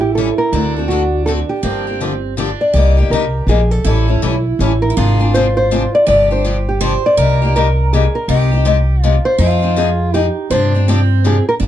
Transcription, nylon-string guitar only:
0.01 G4
0.15 A4
0.38 A#4
0.88 F#4
1.26 A4
1.49 G4
2.61 D5
3.11 A#4
3.49 G#4
3.71 A4
4.82 A#4
5.34 C5
5.57 C5
5.95 D5
6.08 D5
6.32 C5
6.69 G4
7.06 D5
7.56 A#4
7.93 G#4
8.15 A#4
9.25 C5
9.78 G#4
10.14 G4
10.51 C5
11.26 G#4
11.49 A#4
11.62 F4

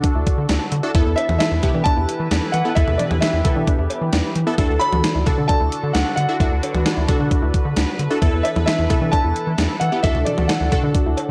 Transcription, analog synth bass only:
0.15 D2
0.38 D3
0.49 D2
0.72 D3
0.95 E2
1.06 E2
1.29 E2
1.52 E2
1.74 E3
1.97 E2
2.20 E3
2.31 E2
2.54 E3
2.77 E2
2.88 E2
3.11 E2
3.33 E2
3.56 E3
3.79 E2
4.01 E3
4.13 E2
4.36 E3
4.58 D2
4.70 D2
4.92 D2
5.15 D2
5.38 D3
5.61 D2
5.83 D3
5.95 D2
6.17 D3
6.40 D2
6.52 D2
6.74 D2
6.97 D2
7.20 D3
7.42 D2
7.65 D3
7.77 D2
7.99 D3
8.22 E2
8.33 E2
8.56 E2
8.79 E2
9.02 E3
9.24 E2
9.47 E3
9.58 E2
9.81 E3
10.04 D2
10.15 D2
10.38 D2
10.61 D2
10.83 D3
11.06 D2

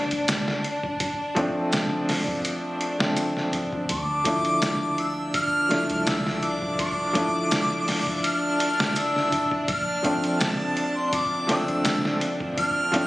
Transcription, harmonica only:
3.91 D6
4.99 E6
5.35 F6
6.07 E6
6.43 D6
6.79 D6
8.24 F6
8.96 E6
9.69 F6
10.41 A5
10.96 C6
11.14 D6
11.50 E6
12.59 F6

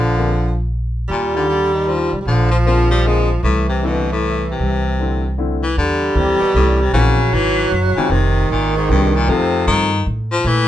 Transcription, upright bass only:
Already playing: A#1
1.09 D#2
2.12 C2
2.25 A#1
3.43 C2
4.59 C2
5.77 E2
6.15 D2
6.40 muted upright bass stroke
6.54 C2
6.93 A#1
7.32 G#1
7.71 F#1
7.97 muted upright bass stroke
8.09 F1
8.50 G#1
8.89 C2
9.28 F2
9.67 G2
10.06 A2
10.44 A#2

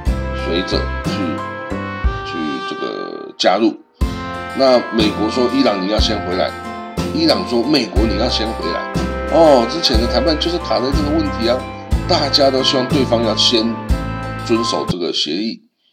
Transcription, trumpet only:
0.07 E4
1.05 C4
1.39 E4
1.71 F#4
2.04 G4
4.01 C4
4.67 E4
4.99 D4
5.97 C4
7.96 C4
8.29 D4
8.62 E4
8.94 C4
9.92 E4
10.41 C4
10.58 D4
10.91 C4
11.90 C4
12.57 E4
12.90 D4
13.89 C4

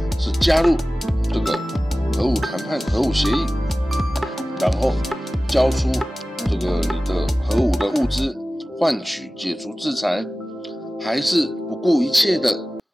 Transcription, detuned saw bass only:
Already playing: G1
0.12 C2
0.41 E1
1.08 A1
1.91 C2
2.87 A1
3.10 G1
3.70 C2
4.67 A1
5.49 C2
6.46 A1
6.68 G1
7.28 C2
8.03 G1

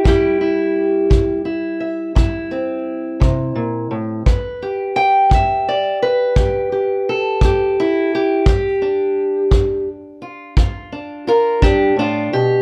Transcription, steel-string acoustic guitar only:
0.04 C3 G3 E4 G4
0.41 E4
1.10 C3
1.45 E4
1.80 E5
2.15 C3 E4
2.51 C4
3.20 C3
3.55 A#2
3.91 A2
4.26 G2 B4
4.62 G4
4.96 G5
5.30 G2
5.34 E5
5.68 D5
6.02 B4
6.36 G2 G4
6.72 G4
7.09 A4
7.41 G2 G4
7.80 E4
8.15 G4
8.46 G2 G4
8.82 D4
9.51 G2
10.22 F4
10.57 G2 F4
10.92 D4
11.27 F4 A#4
11.62 G2 D4 G4
11.97 A2 D4 F4
12.33 B2 G4

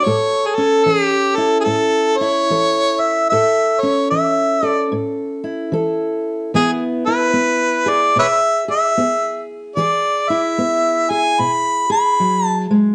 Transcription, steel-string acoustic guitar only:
Already playing: A3
0.06 A2 A4
0.58 C#4
0.86 E3
1.38 E4
1.66 A2
2.21 E4
2.50 E3 A4
3.32 A2 A4
3.83 C#4
4.11 E3
4.63 A4
4.92 A2
5.44 E4
5.72 E3 A4
6.54 E3 B3 E4
7.07 E4
7.33 B3
7.86 G#4
8.16 B2
8.68 G#4
8.97 B3 G#4
9.77 E3 G#4
10.30 E4
10.58 B3
11.10 G#4
11.39 B2
11.90 G#4
12.20 F#3
12.71 G#3

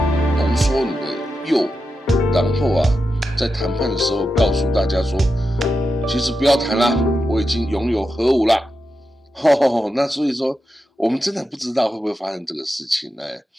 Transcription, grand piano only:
Already playing: F3 C4 E4 A5
2.08 A#3 C4 F4
2.13 G4
2.20 A4
3.60 E4 A4
3.79 F4 A#4
4.00 G4 C5
4.19 F4 A#4
4.35 A#3 D4 E4
4.41 G4
5.59 A#3 D4 E4
5.64 G4
6.84 C4
6.91 E4
6.98 F4
7.06 G4

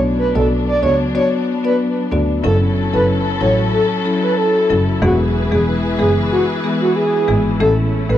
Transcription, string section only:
Already playing: F#3 B3 D4
2.44 F#3 C#4 E4 A4
5.02 E3 G#4 B4
7.60 A3 C#4

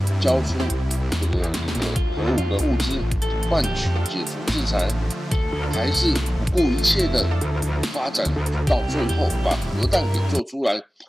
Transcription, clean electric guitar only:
1.96 F4
2.38 F4
3.22 A4
3.64 G4
5.32 A4
5.74 A4
6.57 F4
6.99 E4
8.67 G4
9.09 G4
9.93 A#4

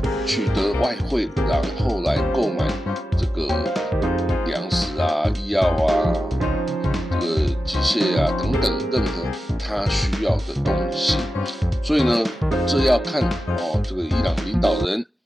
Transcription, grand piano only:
0.03 G#3 C4 G4 A#4
1.36 G#3 C4 G4 G#4
1.44 A#4
2.15 G3 C#4 F4 C5
3.49 C#5 G5
3.65 C5 F5
3.76 A#4 D#5
3.92 G4 C5
4.01 G#3 D#4 F4 C5
5.88 G#3 D#4 F4 G4
6.40 F3 C#4 D#4 C5
8.00 F3 C#4 D#4 C5
8.53 G#3 C4 G4 A4
8.61 A#4
10.65 G3 C#4 F4 C5
12.51 G#3 D#4 F4 C5
14.64 G#3 D#4 F4 C5

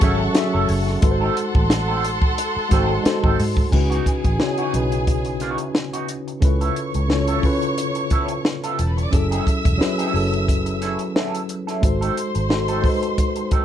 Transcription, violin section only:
Already playing: A4 F#5 C#6
1.03 A4 F#5 C6
3.72 G#4 G#5
6.42 C#5 C#6
8.63 F4 F5
8.72 G4 G5
8.79 A4 A5
8.88 B4 B5
8.97 C#5 C#6
9.05 D5 D6
9.13 E5 E6
11.83 C5 C6

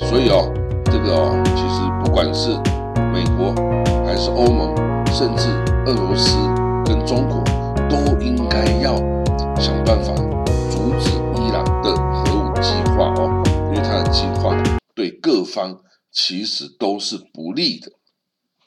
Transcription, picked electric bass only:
Already playing: B1
0.86 F#1
1.31 F#1
1.46 F#1
2.36 G#1
2.96 A#1
3.71 A#1
3.86 A#1
4.76 A#1
5.36 A#1
6.11 A#1
6.27 A#1
7.16 A#1
7.76 C#2
8.51 C#2
8.67 C#2
9.56 C#2
10.47 B1
10.91 B1
11.06 B1
11.96 C#2
12.55 F#1
13.31 F#1
13.46 F#1
14.36 F#1

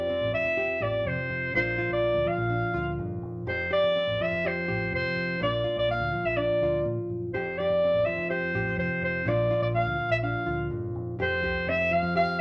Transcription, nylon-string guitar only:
Already playing: F2 F3 G4
0.09 C4
0.33 F3
0.57 G4
0.81 G4
1.06 C3
1.54 A#2 F3 A#3 D4 F4
1.78 F4
2.02 A#3
2.25 F3
2.50 D4
2.74 F4
2.98 F2
3.47 F2 G4
3.71 G4
3.96 C4
4.21 F3
4.45 G4
4.68 G4
4.92 C3
5.40 A#2 A#3 D4 F4, muted nylon-string guitar stroke
5.64 F4
5.89 A#3
6.13 F3
6.37 D4
6.63 F4
7.34 F2 G4
7.60 G4
7.84 C4
8.06 F3
8.30 G4
8.55 G4
8.78 C3
9.25 A#2 F3 A#3 D4 F4
9.51 F4
9.75 A#3
9.97 F3
10.23 D4
10.46 F4
10.70 F2
11.19 F2 G4
11.44 G4
11.69 C4
11.91 F3
12.15 G4

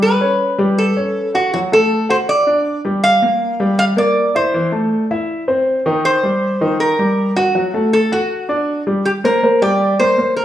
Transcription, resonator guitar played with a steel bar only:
0.02 B4
0.78 A4
1.35 F#4
1.54 F#4
1.73 A4
2.10 C5
2.29 D5
3.04 F5
3.79 F5
3.98 D5
4.36 C5
6.05 C5
6.80 A#4
7.36 F#4
7.93 A4
8.13 F#4
9.05 G4
9.25 A#4
9.62 D5
9.99 C5
10.37 A#4

